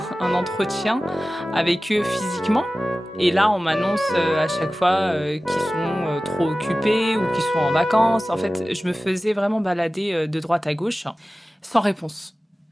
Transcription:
0.04 A4
0.20 F#1 B4
0.44 A4
0.61 C#2 G4
0.83 F#4
1.00 F#1 E4
1.08 F#4
1.14 E4
1.39 C#2
1.95 B1 C#5
2.20 B4
2.35 F#2 A4
2.60 B4
2.75 B1 C#5
3.14 F#2
3.69 B1 D5
3.95 C#5
4.09 F#2 B4
4.32 C#5
4.48 B1 D5
4.88 F#2
5.44 F#1 B4
5.67 A4
5.82 C#2 G4
6.06 A4
6.22 F#1
6.46 B4
6.61 C#2 C#5
6.82 B4
7.01 A4
7.16 B1 B4
7.55 F#2
7.94 B1
8.33 F#2
8.88 B1

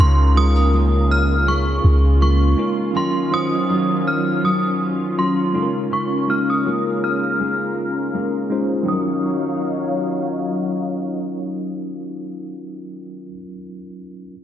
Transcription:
Already playing: G#3 C#4 D#4 F4 A#4, downlifter
0.00 C#2 C#3 C6
0.35 G#3 C#4 D#4 F4 A#4 D#6
0.56 A#3
0.73 G#3 A#3 F4
1.11 F6
1.47 G#3 C#6
1.84 C#2
2.21 G#3 A#3 F4 C#6
2.57 G#3 C#4 D#4 F4 A#4
2.94 D#3 F#3 C#4 D#4 F4 A#4 C6
3.31 F#3 C#4 D#4 F4 C5 D#6
3.69 F#3 C#4 F4
4.07 F6
4.43 F#3 D#6
5.17 F#3 C#4 F4 C6
5.53 C#3 G#3 C#4 D#4 F4 A4 A#4
5.62 A#4
5.91 C#3 C#6
6.27 G#3 A#3 C#4 D#4 F4 A#4 F6
6.50 D#6
6.65 G#3 A#3 F4
7.04 F6
7.39 G#3
8.13 G#3 A#3 F4
8.49 G#3 C#4 D#4 F4 C5
8.83 D#3 F#3 C#4
8.87 F#3 D#4 F4 C#5 F5 D#6
8.92 C#4 F4 A#4

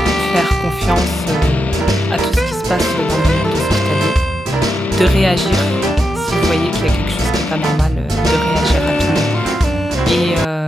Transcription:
Already playing: G4
0.05 D2 G2 F3 B3 D4, snare, closed hi-hat
0.35 B3 F4 G4, snare, closed hi-hat
0.51 B1, kick, closed hi-hat
0.80 G1 F4 A4, snare, closed hi-hat
0.88 B3 F4 A4
0.96 D2 G2 F3 B3 D4, snare, closed hi-hat
1.25 B1 F4 A4, snare, closed hi-hat
1.33 B3 F4 A4
1.42 C2 C3 G3 A#3 E4, kick, closed hi-hat
1.72 E2 E4 A#4, snare, closed hi-hat
1.80 D4 E4 A#4
1.87 G2 C3 G3 A#3 E4, snare, closed hi-hat
2.18 E2 D4 E4 A#4, snare, closed hi-hat
2.33 E2 C5, kick, snare, closed hi-hat
2.52 A4
2.63 A#1 E4 A4, snare, closed hi-hat
2.68 D4 E4 C5
2.72 A4
2.78 E2 C3 G3 A#3 E4, snare, closed hi-hat
2.83 C5
2.99 A4
3.09 F2 E4 A#4, snare, closed hi-hat
3.13 D4 C5
3.18 E4 A#4
3.24 G2 C3 G3 A#3 E4, kick, snare, closed hi-hat
3.29 C5
3.44 A4
3.54 E2 E4 A#4, snare, closed hi-hat
3.59 D4 E4 A#4 C5
3.70 G2 C3 G3 A#3 E4, snare, closed hi-hat
3.74 C5
4.00 D4 E4 A4, snare, closed hi-hat
4.16 E2, kick, closed hi-hat
4.46 C2 E4 G4, snare, closed hi-hat
4.53 D4 E4 A#4
4.61 G2 C3 G3 A#3 E4 E5, snare, closed hi-hat
4.91 G2 E4 A#4, snare, closed hi-hat
4.99 D4 E4 A4
5.06 C2 C3 G3 A#3 E4, kick, closed hi-hat
5.36 E2 E4 A#4, snare, closed hi-hat
5.44 D4 E4 G4
5.51 G2 C3 G3 A#3 E4, snare, closed hi-hat
5.56 D4
5.70 C4
5.82 E2 D4 E4 G4, snare, closed hi-hat
5.97 E2 G4, kick, snare, closed hi-hat
6.16 A#4
6.27 A#1 E4 A#4, snare, closed hi-hat
6.31 D4 G4
6.36 E4 G4
6.42 E2 C3 G3 A#3 E4, snare, closed hi-hat
6.73 A1 E4 A4, snare, closed hi-hat
6.80 D4 E4 G4
6.88 G1 G2 F3 B3 D4, kick, closed hi-hat
7.18 B1 F4 A4, snare, closed hi-hat
7.25 B3 F4 A4
7.33 D2 G2 F3 B3 D4, snare, closed hi-hat
7.63 B3 F4 A4, snare, closed hi-hat
7.79 B1, kick, closed hi-hat
8.08 G1 F4 A4, snare, closed hi-hat
8.17 B3 F4 A4
8.24 D2 G2 F3 B3 D4 A#4, snare, closed hi-hat
8.54 D2 F4 A4, snare
8.62 B3 F4 G4, snare
8.70 D2 D3 A3 C4 D4 F#4, kick, closed hi-hat
8.99 F#2 E4 F#4, snare, closed hi-hat
9.07 C4 E4 F#4
9.15 A2 D3 A3 C4 F#4, snare, closed hi-hat
9.34 F4
9.45 F#2 C4 E4 F#4, snare, closed hi-hat
9.61 F#2 D4, kick, snare, closed hi-hat
9.90 C2 E4 F#4, snare, closed hi-hat
9.95 C4 E4 F#4
10.06 F#2 D3 A3 C4 F#4, snare, closed hi-hat
10.10 C4
10.35 G2 E4 A4, snare, closed hi-hat

